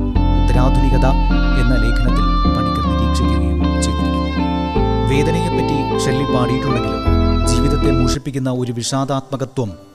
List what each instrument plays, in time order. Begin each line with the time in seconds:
Already playing: upright bass G1
0.15 upright bass F1, grand piano F3 C4 D4, lead electric guitar A4
0.53 grand piano F3 C4 D4
0.91 grand piano F3 C4 D4
1.29 grand piano F3 C4 D4, lead electric guitar F5
1.69 grand piano C4 D4
2.07 grand piano F3 C4 D4, lead electric guitar D5
2.45 upright bass D2, grand piano F3 C4 D4, clean electric guitar C4
2.84 grand piano F3 C4 D4, clean electric guitar C4
2.89 lead electric guitar C5
3.21 grand piano F3 C4 D4, clean electric guitar F4, lead electric guitar C5
3.60 grand piano F3 C4 D4, clean electric guitar A4
3.64 lead electric guitar C5
3.98 grand piano F3 C4 D4, clean electric guitar C4
4.36 grand piano F3 C4 D4, clean electric guitar F4, lead electric guitar A4
4.75 upright bass A1, clean electric guitar G3, grand piano A3 C4 G4
4.79 lead electric guitar A4
5.13 grand piano A3 C4 G4, clean electric guitar C4
5.51 grand piano A3 C4 G4, clean electric guitar E4
5.90 grand piano A3 C4 G4, clean electric guitar A4
5.95 lead electric guitar C5
6.28 grand piano A3 C4 G4, clean electric guitar C4
6.67 grand piano A3 C4 G4, clean electric guitar E4, lead electric guitar E5
7.04 upright bass E1, grand piano G#3 B3 E4, clean electric guitar B3
7.44 grand piano G#3 B3 E4, clean electric guitar B3
7.81 grand piano G#3 B3 E4, clean electric guitar E4
7.85 lead electric guitar E5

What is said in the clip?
ഉത്തരാധുനികത എന്ന ലേഖനത്തിൽ പണിക്കർ നിരീക്ഷിക്കുകയും ചെയ്തിരിക്കുന്നു. വേദനയെപ്പറ്റി ഷെല്ലി പാടിയിട്ടുണ്ടെങ്കിലും ജീവിതത്തെ മൂഷിപ്പിക്കുന്ന ഒരു വിഷാദാത്മകത്വം